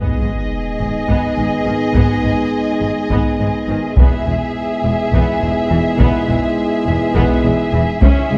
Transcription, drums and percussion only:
1.08 taiko
1.94 taiko
3.10 taiko
3.97 taiko
5.13 taiko
6.00 taiko
7.16 taiko
8.02 taiko

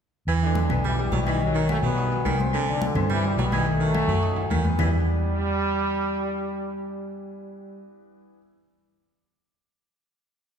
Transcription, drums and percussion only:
0.27 high conga, low agogo, claves
0.41 high conga, low agogo
0.55 high conga, low timbale
0.70 high conga, low conga, low agogo, claves
0.84 high conga, low conga
0.98 high conga, low agogo
1.12 high conga, low timbale, low agogo
1.27 high conga, low agogo, claves
1.41 high conga
1.56 high conga
1.69 high conga, low timbale, low agogo, claves
1.84 high conga
1.98 high conga, low agogo
2.12 high conga, low agogo
2.26 high conga, low timbale, low agogo, claves
2.40 high conga
2.53 high conga, low agogo, claves
2.68 high conga, low agogo
2.82 high conga, low timbale
2.95 high conga, low conga, low agogo, claves
3.10 high conga, low conga
3.24 high conga, low agogo
3.39 high conga, low timbale, low agogo
3.52 high conga, low agogo, claves
3.67 high conga
3.81 high conga
3.94 high conga, low timbale, low agogo, claves
4.09 high conga
4.23 high conga, low agogo
4.36 high conga, high timbale, low agogo
4.50 high conga, low agogo, claves
4.64 high conga, low timbale
4.79 low conga, low timbale, claves

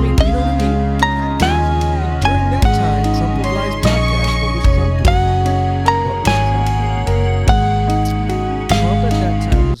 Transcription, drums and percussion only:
0.18 kick, ride
0.59 ride
0.99 ride
1.40 snare, ride
1.81 ride
2.22 ride
2.62 kick, ride
3.04 ride
3.44 ride
3.83 snare, ride
4.24 snare, ride
4.64 kick, ride
5.05 kick, ride
5.46 ride
5.86 ride
6.25 snare, ride
6.66 ride
7.07 ride
7.48 kick, ride
7.90 ride
8.29 ride
8.69 snare, ride
9.11 snare, ride
9.52 kick, ride

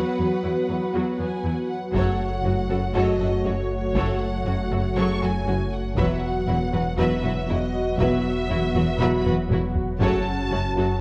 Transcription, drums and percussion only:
1.94 taiko
3.95 taiko
5.97 taiko
7.99 taiko
9.25 taiko low-mid
9.50 taiko mid
9.75 taiko low
10.01 taiko

